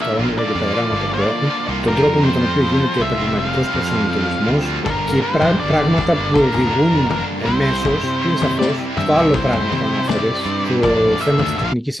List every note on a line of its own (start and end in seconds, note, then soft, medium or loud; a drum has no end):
0.00 0.19 A#2 medium
0.00 0.56 D3 medium
0.00 0.20 F3 medium
0.00 0.18 A#3 medium
0.00 0.19 F4 medium
0.00 0.12 E5 medium
0.19 0.34 A#1 medium
0.19 0.57 F3 medium
0.19 0.55 A#3 medium
0.19 0.55 F4 medium
0.39 1.09 D5 medium
0.55 0.71 F2 medium
0.55 0.73 F3 medium
0.55 0.74 A#3 medium
0.55 0.75 F4 medium
0.73 1.10 D3 medium
0.73 1.11 F3 medium
0.73 1.11 A#3 medium
0.73 1.12 F4 medium
0.92 1.22 G1 medium
1.10 1.84 A#2 medium
1.10 1.47 D3 medium
1.10 1.48 F3 medium
1.10 1.48 A#3 medium
1.10 1.50 F4 medium
1.10 1.66 D5 medium
1.48 1.84 D3 medium
1.48 1.68 F3 medium
1.48 1.65 A#3 medium
1.48 1.65 F4 medium
1.65 1.84 C2 medium
1.65 1.85 F3 soft
1.65 1.84 A#3 medium
1.65 1.86 F4 medium
1.85 2.02 F1 medium
1.85 2.22 F3 medium
1.85 2.22 G3 medium
1.85 2.22 C4 medium
1.85 2.24 F4 loud
1.85 2.23 A#4 medium
2.07 2.81 F2 medium
2.22 2.60 F3 medium
2.22 2.43 G3 medium
2.22 2.41 C4 medium
2.22 2.40 F4 medium
2.22 3.02 C5 medium
2.41 2.60 G3 medium
2.41 2.60 C4 medium
2.41 2.62 F4 medium
2.61 2.97 F3 medium
2.61 2.81 G3 medium
2.61 2.79 C4 medium
2.61 2.78 F4 medium
2.80 2.99 G3 medium
2.80 2.99 C4 medium
2.80 3.00 F4 medium
2.98 3.14 C2 medium
2.98 3.55 F3 medium
2.98 3.18 G3 medium
2.98 3.16 C4 medium
2.98 3.14 F4 medium
2.98 3.39 E5 medium
3.16 3.62 F1 medium
3.16 3.55 G3 medium
3.16 3.53 C4 medium
3.16 3.52 F4 medium
3.39 4.46 F5 loud
3.53 3.72 G3 medium
3.53 3.71 C4 medium
3.53 3.71 F4 medium
3.71 4.34 F2 medium
3.71 4.07 F3 medium
3.71 4.09 G3 medium
3.71 4.09 C4 medium
3.71 4.09 F4 medium
4.08 4.45 F3 medium
4.08 4.46 G3 medium
4.08 4.46 C4 medium
4.08 4.47 F4 medium
4.46 4.78 D2 medium
4.46 4.83 F3 medium
4.46 4.67 G3 medium
4.46 4.65 C4 medium
4.46 4.64 F4 medium
4.65 4.84 G3 soft
4.65 4.84 C4 medium
4.65 4.83 F4 medium
4.83 5.16 G1 medium
4.83 5.57 G2 medium
4.83 5.20 D3 medium
4.83 5.21 G3 medium
4.83 5.20 A#3 loud
4.83 5.22 D4 medium
4.83 5.21 A#4 medium
4.83 kick loud
4.83 floor tom medium
5.21 5.58 D3 medium
5.21 5.42 G3 medium
5.21 5.41 A#3 medium
5.21 5.41 D4 medium
5.21 5.58 C5 medium
5.41 5.57 A#1 medium
5.41 5.59 G3 medium
5.41 5.58 A#3 medium
5.41 5.59 D4 medium
5.41 floor tom medium
5.41 mid tom medium
5.58 5.91 G1 medium
5.58 6.16 G2 medium
5.58 5.93 D3 medium
5.58 5.79 G3 medium
5.58 5.76 A#3 medium
5.58 5.76 D4 medium
5.58 6.37 D5 medium
5.76 5.94 G3 medium
5.76 5.94 A#3 medium
5.76 5.96 D4 medium
5.94 6.52 D3 medium
5.94 6.14 G3 medium
5.94 6.13 A#3 medium
5.94 6.12 D4 medium
5.94 kick medium
5.98 floor tom medium
5.98 mid tom medium
6.12 6.52 G3 medium
6.12 6.51 A#3 medium
6.12 6.51 D4 medium
6.18 6.32 G1 medium
6.34 7.06 A#4 medium
6.34 kick loud
6.52 6.68 G3 medium
6.52 6.68 A#3 medium
6.52 6.70 D4 medium
6.52 floor tom medium
6.56 6.70 D2 medium
6.68 7.05 D3 medium
6.68 7.06 G3 medium
6.68 7.06 A#3 medium
6.68 7.07 D4 medium
6.92 7.21 F1 medium
7.05 7.43 G2 medium
7.05 7.43 D3 medium
7.05 7.44 G3 medium
7.05 7.44 A#3 medium
7.05 7.46 D4 medium
7.10 7.21 A#4 medium
7.10 floor tom medium
7.10 mid tom medium
7.44 7.92 C2 medium
7.44 7.81 C3 medium
7.44 7.64 G3 medium
7.44 7.63 C4 medium
7.44 7.62 E4 medium
7.44 8.58 C5 medium
7.63 7.81 G3 medium
7.63 7.82 C4 medium
7.63 7.83 E4 medium
7.82 8.19 C3 medium
7.82 8.20 G3 medium
7.82 8.21 C4 medium
7.82 8.21 E4 medium
7.82 kick loud
7.82 floor tom medium
8.04 8.78 C3 medium
8.20 8.56 C3 medium
8.20 8.39 G3 medium
8.20 8.39 C4 medium
8.20 8.37 E4 medium
8.39 8.57 G3 medium
8.39 8.58 C4 medium
8.39 8.59 E4 medium
8.39 floor tom medium
8.39 mid tom medium
8.58 8.94 C3 medium
8.58 8.78 G3 medium
8.58 8.78 C4 medium
8.58 8.76 E4 medium
8.58 8.69 D5 medium
8.58 snare medium
8.77 8.96 G3 medium
8.77 8.97 C4 medium
8.77 8.97 E4 medium
8.96 9.12 G2 medium
8.96 9.52 C3 medium
8.96 9.15 G3 medium
8.96 9.14 C4 medium
8.96 9.13 E4 medium
8.96 9.36 E5 medium
8.96 floor tom medium
8.96 mid tom medium
9.14 9.60 C2 medium
9.14 9.51 G3 medium
9.14 9.50 C4 medium
9.14 9.50 E4 medium
9.34 10.05 C5 medium
9.34 kick loud
9.51 9.67 G3 medium
9.51 9.67 C4 medium
9.51 9.69 E4 medium
9.51 floor tom medium
9.67 10.05 C3 medium
9.67 10.05 G3 medium
9.67 10.06 C4 medium
9.67 10.07 E4 medium
9.72 10.31 C3 medium
9.72 mid tom medium
10.06 10.42 C3 medium
10.06 10.44 G3 medium
10.06 10.44 C4 medium
10.06 10.44 E4 medium
10.06 10.61 D5 loud
10.06 snare medium
10.06 floor tom medium
10.06 mid tom medium
10.44 10.75 G2 medium
10.44 10.80 C3 medium
10.44 10.64 G3 medium
10.44 10.63 C4 medium
10.44 10.62 E4 medium
10.63 10.81 G3 medium
10.63 10.81 C4 medium
10.63 10.80 E4 medium
10.80 11.13 A#1 loud
10.80 11.54 A#2 medium
10.80 11.17 D3 medium
10.80 11.18 F3 medium
10.80 11.19 A#3 medium
10.80 11.19 D4 loud
10.80 11.18 D5 medium
10.80 kick loud
10.80 floor tom medium
11.18 11.54 D3 medium
11.18 11.37 F3 medium
11.18 11.36 A#3 medium
11.18 11.36 D4 medium
11.18 11.58 E5 medium
11.37 11.54 D2 medium
11.37 11.55 F3 medium
11.37 11.55 A#3 medium
11.37 11.56 D4 medium
11.37 floor tom medium
11.37 mid tom medium
11.55 11.74 A#1 medium
11.55 11.74 A#2 medium
11.55 11.74 D3 medium
11.55 11.74 F3 loud
11.55 11.73 A#3 loud
11.55 11.72 D4 loud
11.55 11.74 F5 loud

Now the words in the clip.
τα όνειρα και τα οράματα που έχουν, τον τρόπο με τον οποίο γίνεται ο επαγγελματικός προσανατολισμός και πράγματα που οδηγούν εμέσως, πλην σαφώς, στο άλλο πράγμα που ανάφερες, το θέμα της τεχνικής